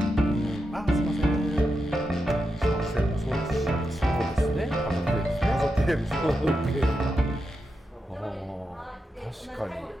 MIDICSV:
0, 0, Header, 1, 6, 480
1, 0, Start_track
1, 0, Key_signature, -1, "minor"
1, 0, Tempo, 350058
1, 237, Time_signature, 4, 2, 24, 8
1, 13073, End_track
2, 0, Start_track
2, 0, Title_t, "Marimba"
2, 0, Program_c, 0, 12
2, 249, Note_on_c, 0, 53, 86
2, 253, Note_on_c, 0, 62, 90
2, 255, Note_on_c, 0, 57, 90
2, 399, Note_off_c, 0, 53, 0
2, 401, Note_off_c, 0, 62, 0
2, 402, Note_off_c, 0, 57, 0
2, 1215, Note_on_c, 0, 53, 94
2, 1216, Note_on_c, 0, 62, 94
2, 1221, Note_on_c, 0, 57, 90
2, 1363, Note_off_c, 0, 53, 0
2, 1363, Note_off_c, 0, 62, 0
2, 1366, Note_off_c, 0, 57, 0
2, 1684, Note_on_c, 0, 53, 93
2, 1686, Note_on_c, 0, 57, 89
2, 1689, Note_on_c, 0, 62, 92
2, 1837, Note_off_c, 0, 53, 0
2, 1838, Note_off_c, 0, 57, 0
2, 1840, Note_off_c, 0, 62, 0
2, 2164, Note_on_c, 0, 69, 84
2, 2638, Note_on_c, 0, 72, 96
2, 2658, Note_off_c, 0, 69, 0
2, 3129, Note_on_c, 0, 74, 105
2, 3135, Note_off_c, 0, 72, 0
2, 3573, Note_off_c, 0, 74, 0
2, 3624, Note_on_c, 0, 69, 90
2, 4108, Note_off_c, 0, 69, 0
2, 4116, Note_on_c, 0, 67, 80
2, 4547, Note_off_c, 0, 67, 0
2, 4581, Note_on_c, 0, 67, 81
2, 4685, Note_off_c, 0, 67, 0
2, 4839, Note_on_c, 0, 69, 83
2, 5268, Note_off_c, 0, 69, 0
2, 6035, Note_on_c, 0, 69, 85
2, 6506, Note_on_c, 0, 72, 93
2, 6512, Note_off_c, 0, 69, 0
2, 6941, Note_off_c, 0, 72, 0
2, 6964, Note_on_c, 0, 74, 105
2, 7072, Note_off_c, 0, 74, 0
2, 7201, Note_on_c, 0, 74, 113
2, 7673, Note_on_c, 0, 73, 93
2, 7695, Note_off_c, 0, 74, 0
2, 9301, Note_off_c, 0, 73, 0
2, 9838, Note_on_c, 0, 74, 82
2, 10062, Note_off_c, 0, 74, 0
2, 13073, End_track
3, 0, Start_track
3, 0, Title_t, "Clean electric guitar"
3, 0, Program_c, 1, 27
3, 240, Note_on_c, 1, 62, 96
3, 242, Note_on_c, 1, 65, 88
3, 253, Note_on_c, 1, 69, 87
3, 394, Note_off_c, 1, 65, 0
3, 395, Note_off_c, 1, 62, 0
3, 396, Note_off_c, 1, 69, 0
3, 1215, Note_on_c, 1, 62, 93
3, 1215, Note_on_c, 1, 65, 85
3, 1220, Note_on_c, 1, 69, 74
3, 1361, Note_off_c, 1, 69, 0
3, 1362, Note_off_c, 1, 65, 0
3, 1364, Note_off_c, 1, 62, 0
3, 1691, Note_on_c, 1, 69, 94
3, 1695, Note_on_c, 1, 62, 87
3, 1700, Note_on_c, 1, 65, 77
3, 1841, Note_off_c, 1, 69, 0
3, 1845, Note_off_c, 1, 62, 0
3, 1845, Note_off_c, 1, 65, 0
3, 2638, Note_on_c, 1, 62, 66
3, 2643, Note_on_c, 1, 65, 62
3, 2654, Note_on_c, 1, 69, 70
3, 2808, Note_off_c, 1, 62, 0
3, 2812, Note_off_c, 1, 65, 0
3, 2814, Note_off_c, 1, 69, 0
3, 3105, Note_on_c, 1, 62, 64
3, 3115, Note_on_c, 1, 65, 55
3, 3119, Note_on_c, 1, 69, 72
3, 3284, Note_off_c, 1, 62, 0
3, 3285, Note_off_c, 1, 65, 0
3, 3289, Note_off_c, 1, 69, 0
3, 3590, Note_on_c, 1, 62, 74
3, 3600, Note_on_c, 1, 65, 68
3, 3612, Note_on_c, 1, 69, 77
3, 3933, Note_off_c, 1, 62, 0
3, 3937, Note_off_c, 1, 65, 0
3, 3943, Note_off_c, 1, 69, 0
3, 4565, Note_on_c, 1, 61, 69
3, 4573, Note_on_c, 1, 64, 57
3, 4584, Note_on_c, 1, 69, 61
3, 4732, Note_off_c, 1, 61, 0
3, 4736, Note_off_c, 1, 64, 0
3, 4739, Note_off_c, 1, 69, 0
3, 5041, Note_on_c, 1, 61, 64
3, 5048, Note_on_c, 1, 64, 58
3, 5057, Note_on_c, 1, 69, 72
3, 5210, Note_off_c, 1, 61, 0
3, 5213, Note_off_c, 1, 64, 0
3, 5218, Note_off_c, 1, 69, 0
3, 5514, Note_on_c, 1, 61, 90
3, 5524, Note_on_c, 1, 67, 87
3, 5530, Note_on_c, 1, 64, 70
3, 5856, Note_off_c, 1, 61, 0
3, 5858, Note_off_c, 1, 64, 0
3, 5858, Note_off_c, 1, 67, 0
3, 6461, Note_on_c, 1, 62, 73
3, 6472, Note_on_c, 1, 65, 67
3, 6482, Note_on_c, 1, 69, 71
3, 6640, Note_off_c, 1, 62, 0
3, 6646, Note_off_c, 1, 65, 0
3, 6648, Note_off_c, 1, 69, 0
3, 6950, Note_on_c, 1, 62, 70
3, 6957, Note_on_c, 1, 65, 60
3, 6971, Note_on_c, 1, 69, 73
3, 7124, Note_off_c, 1, 62, 0
3, 7127, Note_off_c, 1, 65, 0
3, 7134, Note_off_c, 1, 69, 0
3, 7427, Note_on_c, 1, 62, 71
3, 7435, Note_on_c, 1, 67, 84
3, 7440, Note_on_c, 1, 65, 62
3, 7771, Note_off_c, 1, 62, 0
3, 7773, Note_off_c, 1, 65, 0
3, 7774, Note_off_c, 1, 67, 0
3, 8399, Note_on_c, 1, 61, 84
3, 8408, Note_on_c, 1, 64, 80
3, 8410, Note_on_c, 1, 69, 88
3, 8568, Note_off_c, 1, 61, 0
3, 8571, Note_off_c, 1, 69, 0
3, 8572, Note_off_c, 1, 64, 0
3, 8883, Note_on_c, 1, 61, 74
3, 8889, Note_on_c, 1, 64, 74
3, 8896, Note_on_c, 1, 69, 70
3, 9049, Note_off_c, 1, 61, 0
3, 9053, Note_off_c, 1, 64, 0
3, 9054, Note_off_c, 1, 69, 0
3, 9358, Note_on_c, 1, 61, 91
3, 9369, Note_on_c, 1, 64, 69
3, 9372, Note_on_c, 1, 69, 93
3, 9697, Note_off_c, 1, 61, 0
3, 9698, Note_off_c, 1, 64, 0
3, 9702, Note_off_c, 1, 69, 0
3, 9844, Note_on_c, 1, 62, 88
3, 9850, Note_on_c, 1, 65, 69
3, 9857, Note_on_c, 1, 69, 91
3, 10067, Note_off_c, 1, 69, 0
3, 10068, Note_off_c, 1, 62, 0
3, 10068, Note_off_c, 1, 65, 0
3, 13073, End_track
4, 0, Start_track
4, 0, Title_t, "Fingered electric bass"
4, 0, Program_c, 2, 33
4, 0, Note_on_c, 2, 41, 86
4, 143, Note_off_c, 2, 41, 0
4, 246, Note_on_c, 2, 38, 98
4, 421, Note_off_c, 2, 38, 0
4, 1206, Note_on_c, 2, 38, 91
4, 1382, Note_off_c, 2, 38, 0
4, 1678, Note_on_c, 2, 38, 89
4, 1858, Note_off_c, 2, 38, 0
4, 2167, Note_on_c, 2, 38, 90
4, 2741, Note_off_c, 2, 38, 0
4, 2873, Note_on_c, 2, 41, 79
4, 3069, Note_off_c, 2, 41, 0
4, 3115, Note_on_c, 2, 33, 96
4, 3502, Note_off_c, 2, 33, 0
4, 3605, Note_on_c, 2, 33, 83
4, 3988, Note_off_c, 2, 33, 0
4, 4086, Note_on_c, 2, 33, 98
4, 4661, Note_off_c, 2, 33, 0
4, 4807, Note_on_c, 2, 37, 81
4, 4998, Note_off_c, 2, 37, 0
4, 5041, Note_on_c, 2, 40, 97
4, 5426, Note_off_c, 2, 40, 0
4, 5521, Note_on_c, 2, 40, 92
4, 5905, Note_off_c, 2, 40, 0
4, 6001, Note_on_c, 2, 38, 103
4, 6577, Note_off_c, 2, 38, 0
4, 6724, Note_on_c, 2, 41, 85
4, 6915, Note_off_c, 2, 41, 0
4, 6961, Note_on_c, 2, 33, 98
4, 7345, Note_off_c, 2, 33, 0
4, 7438, Note_on_c, 2, 33, 85
4, 7823, Note_off_c, 2, 33, 0
4, 7915, Note_on_c, 2, 33, 99
4, 8493, Note_off_c, 2, 33, 0
4, 8625, Note_on_c, 2, 37, 91
4, 8823, Note_off_c, 2, 37, 0
4, 8875, Note_on_c, 2, 40, 100
4, 9261, Note_off_c, 2, 40, 0
4, 9360, Note_on_c, 2, 37, 94
4, 9744, Note_off_c, 2, 37, 0
4, 9843, Note_on_c, 2, 38, 93
4, 10064, Note_off_c, 2, 38, 0
4, 13073, End_track
5, 0, Start_track
5, 0, Title_t, "Two-headed folk drums"
5, 242, Note_on_c, 9, 36, 92
5, 380, Note_off_c, 9, 36, 0
5, 1204, Note_on_c, 9, 36, 97
5, 1342, Note_off_c, 9, 36, 0
5, 1684, Note_on_c, 9, 36, 94
5, 1821, Note_off_c, 9, 36, 0
5, 2165, Note_on_c, 9, 37, 77
5, 2166, Note_on_c, 9, 36, 81
5, 2302, Note_off_c, 9, 37, 0
5, 2303, Note_off_c, 9, 36, 0
5, 2649, Note_on_c, 9, 37, 81
5, 2786, Note_off_c, 9, 37, 0
5, 2882, Note_on_c, 9, 37, 79
5, 3019, Note_off_c, 9, 37, 0
5, 3122, Note_on_c, 9, 37, 83
5, 3259, Note_off_c, 9, 37, 0
5, 3588, Note_on_c, 9, 37, 77
5, 3603, Note_on_c, 9, 36, 81
5, 3725, Note_off_c, 9, 37, 0
5, 3740, Note_off_c, 9, 36, 0
5, 3836, Note_on_c, 9, 37, 81
5, 3974, Note_off_c, 9, 37, 0
5, 4070, Note_on_c, 9, 37, 79
5, 4082, Note_on_c, 9, 36, 83
5, 4207, Note_off_c, 9, 37, 0
5, 4219, Note_off_c, 9, 36, 0
5, 4548, Note_on_c, 9, 37, 78
5, 4685, Note_off_c, 9, 37, 0
5, 4795, Note_on_c, 9, 37, 81
5, 4932, Note_off_c, 9, 37, 0
5, 5030, Note_on_c, 9, 37, 91
5, 5167, Note_off_c, 9, 37, 0
5, 5519, Note_on_c, 9, 37, 81
5, 5522, Note_on_c, 9, 36, 78
5, 5656, Note_off_c, 9, 37, 0
5, 5659, Note_off_c, 9, 36, 0
5, 5768, Note_on_c, 9, 37, 83
5, 5905, Note_off_c, 9, 37, 0
5, 6002, Note_on_c, 9, 36, 83
5, 6003, Note_on_c, 9, 37, 82
5, 6139, Note_off_c, 9, 36, 0
5, 6141, Note_off_c, 9, 37, 0
5, 6488, Note_on_c, 9, 37, 82
5, 6626, Note_off_c, 9, 37, 0
5, 6725, Note_on_c, 9, 37, 86
5, 6862, Note_off_c, 9, 37, 0
5, 6951, Note_on_c, 9, 37, 86
5, 7088, Note_off_c, 9, 37, 0
5, 7438, Note_on_c, 9, 36, 76
5, 7439, Note_on_c, 9, 37, 82
5, 7575, Note_off_c, 9, 36, 0
5, 7576, Note_off_c, 9, 37, 0
5, 7680, Note_on_c, 9, 37, 80
5, 7817, Note_off_c, 9, 37, 0
5, 7915, Note_on_c, 9, 37, 80
5, 7916, Note_on_c, 9, 36, 82
5, 8052, Note_off_c, 9, 37, 0
5, 8053, Note_off_c, 9, 36, 0
5, 8382, Note_on_c, 9, 37, 83
5, 8519, Note_off_c, 9, 37, 0
5, 8624, Note_on_c, 9, 37, 86
5, 8761, Note_off_c, 9, 37, 0
5, 8875, Note_on_c, 9, 37, 89
5, 9012, Note_off_c, 9, 37, 0
5, 9359, Note_on_c, 9, 37, 82
5, 9362, Note_on_c, 9, 36, 85
5, 9496, Note_off_c, 9, 37, 0
5, 9499, Note_off_c, 9, 36, 0
5, 9600, Note_on_c, 9, 37, 88
5, 9737, Note_off_c, 9, 37, 0
5, 9843, Note_on_c, 9, 36, 97
5, 9980, Note_off_c, 9, 36, 0
5, 13073, End_track
6, 0, Start_track
6, 0, Title_t, "Drums"
6, 0, Note_on_c, 9, 73, 69
6, 14, Note_on_c, 9, 65, 64
6, 132, Note_off_c, 9, 73, 0
6, 151, Note_off_c, 9, 65, 0
6, 231, Note_on_c, 9, 74, 90
6, 233, Note_on_c, 9, 63, 94
6, 246, Note_on_c, 9, 65, 92
6, 368, Note_off_c, 9, 74, 0
6, 370, Note_off_c, 9, 63, 0
6, 383, Note_off_c, 9, 65, 0
6, 1200, Note_on_c, 9, 63, 94
6, 1200, Note_on_c, 9, 74, 96
6, 1205, Note_on_c, 9, 65, 100
6, 1337, Note_off_c, 9, 63, 0
6, 1337, Note_off_c, 9, 74, 0
6, 1342, Note_off_c, 9, 65, 0
6, 1677, Note_on_c, 9, 63, 92
6, 1686, Note_on_c, 9, 65, 100
6, 1814, Note_off_c, 9, 63, 0
6, 1823, Note_off_c, 9, 65, 0
6, 2156, Note_on_c, 9, 63, 33
6, 2170, Note_on_c, 9, 74, 65
6, 2178, Note_on_c, 9, 56, 97
6, 2293, Note_off_c, 9, 63, 0
6, 2308, Note_off_c, 9, 74, 0
6, 2315, Note_off_c, 9, 56, 0
6, 2646, Note_on_c, 9, 63, 83
6, 2663, Note_on_c, 9, 73, 70
6, 2783, Note_off_c, 9, 63, 0
6, 2800, Note_off_c, 9, 73, 0
6, 2905, Note_on_c, 9, 73, 67
6, 3043, Note_off_c, 9, 73, 0
6, 3126, Note_on_c, 9, 63, 35
6, 3126, Note_on_c, 9, 64, 78
6, 3137, Note_on_c, 9, 56, 84
6, 3143, Note_on_c, 9, 74, 73
6, 3264, Note_off_c, 9, 63, 0
6, 3264, Note_off_c, 9, 64, 0
6, 3274, Note_off_c, 9, 56, 0
6, 3280, Note_off_c, 9, 74, 0
6, 3603, Note_on_c, 9, 63, 76
6, 3624, Note_on_c, 9, 73, 68
6, 3740, Note_off_c, 9, 63, 0
6, 3761, Note_off_c, 9, 73, 0
6, 3864, Note_on_c, 9, 73, 67
6, 4002, Note_off_c, 9, 73, 0
6, 4092, Note_on_c, 9, 56, 95
6, 4093, Note_on_c, 9, 63, 35
6, 4093, Note_on_c, 9, 64, 71
6, 4102, Note_on_c, 9, 74, 65
6, 4230, Note_off_c, 9, 56, 0
6, 4230, Note_off_c, 9, 63, 0
6, 4230, Note_off_c, 9, 64, 0
6, 4239, Note_off_c, 9, 74, 0
6, 4566, Note_on_c, 9, 63, 87
6, 4579, Note_on_c, 9, 73, 67
6, 4703, Note_off_c, 9, 63, 0
6, 4717, Note_off_c, 9, 73, 0
6, 4822, Note_on_c, 9, 73, 66
6, 4959, Note_off_c, 9, 73, 0
6, 5050, Note_on_c, 9, 63, 34
6, 5050, Note_on_c, 9, 64, 86
6, 5055, Note_on_c, 9, 74, 73
6, 5057, Note_on_c, 9, 56, 88
6, 5187, Note_off_c, 9, 63, 0
6, 5187, Note_off_c, 9, 64, 0
6, 5192, Note_off_c, 9, 74, 0
6, 5194, Note_off_c, 9, 56, 0
6, 5534, Note_on_c, 9, 63, 83
6, 5534, Note_on_c, 9, 73, 66
6, 5671, Note_off_c, 9, 63, 0
6, 5671, Note_off_c, 9, 73, 0
6, 5764, Note_on_c, 9, 73, 69
6, 5901, Note_off_c, 9, 73, 0
6, 6009, Note_on_c, 9, 74, 66
6, 6010, Note_on_c, 9, 56, 105
6, 6146, Note_off_c, 9, 74, 0
6, 6147, Note_off_c, 9, 56, 0
6, 6469, Note_on_c, 9, 63, 86
6, 6486, Note_on_c, 9, 73, 72
6, 6606, Note_off_c, 9, 63, 0
6, 6623, Note_off_c, 9, 73, 0
6, 6722, Note_on_c, 9, 73, 67
6, 6859, Note_off_c, 9, 73, 0
6, 6955, Note_on_c, 9, 63, 34
6, 6955, Note_on_c, 9, 64, 78
6, 6960, Note_on_c, 9, 56, 85
6, 6967, Note_on_c, 9, 74, 68
6, 7092, Note_off_c, 9, 63, 0
6, 7092, Note_off_c, 9, 64, 0
6, 7097, Note_off_c, 9, 56, 0
6, 7104, Note_off_c, 9, 74, 0
6, 7430, Note_on_c, 9, 63, 84
6, 7438, Note_on_c, 9, 73, 67
6, 7567, Note_off_c, 9, 63, 0
6, 7575, Note_off_c, 9, 73, 0
6, 7682, Note_on_c, 9, 73, 69
6, 7819, Note_off_c, 9, 73, 0
6, 7915, Note_on_c, 9, 56, 104
6, 7923, Note_on_c, 9, 63, 33
6, 7923, Note_on_c, 9, 64, 71
6, 7927, Note_on_c, 9, 74, 73
6, 8052, Note_off_c, 9, 56, 0
6, 8060, Note_off_c, 9, 63, 0
6, 8060, Note_off_c, 9, 64, 0
6, 8064, Note_off_c, 9, 74, 0
6, 8402, Note_on_c, 9, 63, 74
6, 8403, Note_on_c, 9, 73, 72
6, 8539, Note_off_c, 9, 63, 0
6, 8540, Note_off_c, 9, 73, 0
6, 8639, Note_on_c, 9, 73, 72
6, 8776, Note_off_c, 9, 73, 0
6, 8875, Note_on_c, 9, 63, 81
6, 8882, Note_on_c, 9, 56, 85
6, 8882, Note_on_c, 9, 65, 114
6, 8882, Note_on_c, 9, 74, 74
6, 9012, Note_off_c, 9, 63, 0
6, 9019, Note_off_c, 9, 56, 0
6, 9019, Note_off_c, 9, 65, 0
6, 9019, Note_off_c, 9, 74, 0
6, 9115, Note_on_c, 9, 65, 72
6, 9116, Note_on_c, 9, 64, 94
6, 9252, Note_off_c, 9, 65, 0
6, 9253, Note_off_c, 9, 64, 0
6, 9349, Note_on_c, 9, 64, 82
6, 9359, Note_on_c, 9, 66, 78
6, 9380, Note_on_c, 9, 73, 67
6, 9486, Note_off_c, 9, 64, 0
6, 9496, Note_off_c, 9, 66, 0
6, 9517, Note_off_c, 9, 73, 0
6, 9598, Note_on_c, 9, 66, 82
6, 9603, Note_on_c, 9, 64, 93
6, 9612, Note_on_c, 9, 73, 70
6, 9736, Note_off_c, 9, 66, 0
6, 9740, Note_off_c, 9, 64, 0
6, 9749, Note_off_c, 9, 73, 0
6, 9829, Note_on_c, 9, 64, 95
6, 9848, Note_on_c, 9, 66, 97
6, 9849, Note_on_c, 9, 74, 91
6, 9966, Note_off_c, 9, 64, 0
6, 9985, Note_off_c, 9, 66, 0
6, 9986, Note_off_c, 9, 74, 0
6, 13073, End_track
0, 0, End_of_file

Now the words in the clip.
い。うん。あすいませんサウセンもそうですしそうですね。家族経営ですね。家族経営ですよ。家族経営だ。あ確かに。